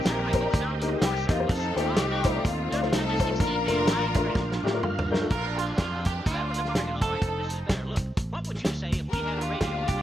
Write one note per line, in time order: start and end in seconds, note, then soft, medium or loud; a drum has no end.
0.00 0.29 D#3 medium
0.00 1.45 A#3 medium
0.00 0.49 C4 medium
0.00 1.45 C4 medium
0.00 1.45 D#4 medium
0.00 1.45 G4 medium
0.05 0.46 A#1 loud
0.05 0.98 G4 medium
0.05 0.54 A#4 medium
0.05 snare loud
0.05 closed hi-hat medium
0.33 0.39 A#3 medium
0.33 0.40 D#4 medium
0.33 0.40 G4 medium
0.33 0.40 C5 medium
0.33 kick medium
0.33 closed hi-hat medium
0.45 0.57 A#3 medium
0.45 0.57 D#4 medium
0.45 0.57 G4 medium
0.45 0.57 D5 medium
0.54 0.94 D2 loud
0.54 kick loud
0.54 closed hi-hat medium
0.81 0.88 A#3 medium
0.81 0.88 D#4 medium
0.81 0.88 G4 medium
0.81 0.88 A#4 medium
0.81 closed hi-hat medium
0.91 1.04 A#3 medium
0.91 1.04 D#4 medium
0.91 1.04 G4 medium
0.91 1.04 D#5 medium
1.01 1.25 C2 loud
1.01 1.27 G4 medium
1.01 snare loud
1.01 closed hi-hat loud
1.29 1.46 E2 medium
1.29 1.35 A#3 medium
1.29 1.35 D#4 medium
1.29 1.49 F4 medium
1.29 1.35 G4 medium
1.29 1.35 D#5 medium
1.29 kick medium
1.29 snare soft
1.29 closed hi-hat medium
1.39 1.49 A#3 medium
1.39 1.49 D#4 medium
1.39 1.49 G4 medium
1.39 1.50 C5 medium
1.47 1.73 F2 loud
1.47 3.35 D#3 medium
1.47 3.35 A3 medium
1.47 3.35 C4 medium
1.47 1.78 D#4 medium
1.47 3.35 F4 medium
1.47 kick loud
1.47 closed hi-hat medium
1.52 1.78 C4 medium
1.52 1.78 A4 loud
1.76 1.94 D#2 medium
1.76 1.88 A3 medium
1.76 2.45 C4 medium
1.76 1.88 D#4 medium
1.76 2.69 D#4 medium
1.76 1.89 F4 medium
1.76 2.46 G4 loud
1.76 1.89 C5 medium
1.76 closed hi-hat medium
1.96 2.37 C2 loud
1.96 snare loud
1.96 closed hi-hat medium
2.24 2.30 A3 medium
2.24 2.30 D#4 medium
2.24 2.30 F4 medium
2.24 2.31 C5 medium
2.24 kick medium
2.24 closed hi-hat medium
2.35 2.47 A3 medium
2.35 2.47 D#4 medium
2.35 2.48 F4 medium
2.35 2.48 D5 medium
2.45 2.68 D#2 medium
2.45 3.36 A3 medium
2.45 2.93 C4 medium
2.45 2.93 F4 medium
2.45 kick loud
2.45 closed hi-hat medium
2.72 2.89 D2 medium
2.72 2.78 A3 medium
2.72 2.78 D#4 medium
2.72 2.78 F4 medium
2.72 2.79 D5 medium
2.72 closed hi-hat medium
2.82 2.95 A3 medium
2.82 2.95 D#4 medium
2.82 2.95 F4 medium
2.82 2.95 C5 medium
2.82 snare soft
2.93 3.40 C2 loud
2.93 3.37 C4 medium
2.93 3.37 D#4 medium
2.93 3.41 A4 loud
2.93 snare loud
2.93 closed hi-hat medium
3.19 3.25 A3 medium
3.19 3.25 D#4 medium
3.19 3.26 F4 medium
3.19 3.26 C5 medium
3.19 kick medium
3.19 closed hi-hat medium
3.30 3.40 A3 medium
3.30 3.40 D#4 medium
3.30 3.40 F4 medium
3.30 3.40 C5 medium
3.40 3.69 A#1 loud
3.40 4.11 A#2 medium
3.40 5.27 D3 medium
3.40 5.27 F3 medium
3.40 5.27 A#3 medium
3.40 4.80 D4 medium
3.40 5.27 F4 medium
3.40 4.80 F4 medium
3.40 4.80 A#4 loud
3.40 kick loud
3.40 closed hi-hat medium
3.67 3.85 F1 medium
3.67 3.79 A3 medium
3.67 3.79 D4 medium
3.67 3.80 F4 medium
3.67 3.80 A#4 medium
3.67 closed hi-hat medium
3.87 4.28 A1 medium
3.87 snare loud
3.87 closed hi-hat medium
4.14 4.21 A3 medium
4.14 4.21 D4 medium
4.14 4.21 F4 medium
4.14 4.21 A#4 loud
4.14 kick medium
4.14 closed hi-hat medium
4.26 4.38 A3 medium
4.26 4.38 D4 medium
4.26 4.38 F4 medium
4.26 4.39 A#4 medium
4.35 4.58 A#1 medium
4.35 kick loud
4.35 snare medium
4.52 snare medium
4.63 4.83 A2 medium
4.63 4.69 A3 medium
4.63 4.69 D4 medium
4.63 4.70 F4 medium
4.63 4.70 G4 loud
4.63 4.82 D5 medium
4.67 snare medium
4.74 4.86 A3 medium
4.74 4.86 D4 medium
4.74 4.86 F4 medium
4.74 4.87 A#4 medium
4.83 5.24 G2 loud
4.83 5.09 F5 medium
4.83 mid tom medium
4.99 floor tom loud
5.11 5.17 A3 medium
5.11 5.17 D4 medium
5.11 5.17 F4 medium
5.11 5.17 A#4 loud
5.11 5.30 G5 medium
5.11 snare medium
5.20 5.31 A3 medium
5.20 5.31 D4 medium
5.20 5.31 F4 medium
5.20 5.31 A4 medium
5.30 5.71 A#1 medium
5.30 6.23 D4 medium
5.30 5.57 F4 medium
5.30 5.59 A#4 loud
5.30 5.57 A#4 medium
5.30 kick loud
5.30 closed hi-hat medium
5.59 5.79 F4 medium
5.59 5.65 F4 medium
5.59 closed hi-hat medium
5.78 6.19 F2 medium
5.78 6.05 F4 medium
5.78 6.06 F4 medium
5.78 kick medium
5.78 snare loud
5.78 closed hi-hat medium
6.05 6.25 G4 medium
6.05 6.12 G4 medium
6.05 kick medium
6.05 closed hi-hat medium
6.26 6.76 D2 medium
6.26 7.18 A3 medium
6.26 7.18 D4 medium
6.26 7.02 F4 medium
6.26 6.98 F4 medium
6.26 kick loud
6.26 closed hi-hat medium
6.54 closed hi-hat medium
6.65 snare soft
6.74 7.15 E1 medium
6.74 snare loud
6.74 closed hi-hat medium
7.01 7.93 C4 medium
7.01 7.93 D#4 medium
7.01 7.46 A4 medium
7.01 kick medium
7.01 closed hi-hat medium
7.22 7.63 F1 loud
7.22 kick loud
7.22 closed hi-hat medium
7.50 closed hi-hat medium
7.69 8.10 C2 medium
7.69 kick medium
7.69 snare loud
7.69 closed hi-hat medium
7.96 kick medium
7.96 closed hi-hat medium
8.17 8.58 A1 medium
8.17 kick loud
8.17 closed hi-hat medium
8.44 closed hi-hat medium
8.54 snare soft
8.65 9.06 D2 medium
8.65 snare loud
8.65 closed hi-hat medium
8.92 kick medium
8.92 closed hi-hat medium
9.12 9.54 D#2 medium
9.12 9.59 D4 medium
9.12 10.01 G4 medium
9.12 9.38 A#4 medium
9.12 9.42 A#4 medium
9.12 kick medium
9.12 closed hi-hat medium
9.40 9.59 F4 medium
9.40 9.60 F4 medium
9.40 closed hi-hat medium
9.60 9.84 D2 medium
9.60 10.01 A#3 medium
9.60 10.01 D4 medium
9.60 10.01 F4 medium
9.60 9.87 F4 medium
9.60 kick medium
9.60 snare loud
9.60 closed hi-hat medium
9.88 10.01 C2 medium
9.88 10.01 G4 medium
9.88 kick medium
9.88 closed hi-hat medium